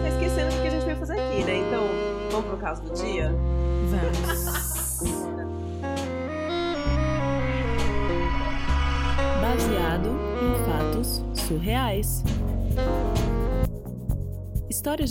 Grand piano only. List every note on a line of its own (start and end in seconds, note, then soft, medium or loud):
0.00 1.36 F3 soft
0.00 1.38 A#3 soft
0.00 1.38 C4 soft
0.00 1.39 D#4 soft
0.00 1.39 F4 soft
0.00 1.39 G4 medium
0.00 1.40 G#4 soft
1.38 4.99 F3 soft
1.38 5.03 A#3 soft
1.38 5.05 D#4 soft
1.43 5.06 G4 soft
2.89 5.04 C4 soft
2.89 5.05 F4 soft
2.89 5.06 C5 soft
5.01 8.66 F3 soft
5.01 8.68 A#3 soft
5.09 8.70 D#4 soft
5.09 8.72 G4 soft
9.57 12.26 F3 soft
9.57 12.27 A#3 soft
9.57 12.27 D#4 soft
9.62 12.28 G4 medium
10.48 12.26 B3 soft
10.48 12.27 C#4 soft
10.48 12.28 F4 soft
12.86 13.65 A#3 soft
12.86 13.65 D#4 soft
12.86 13.65 F4 soft
12.86 13.65 G#4 medium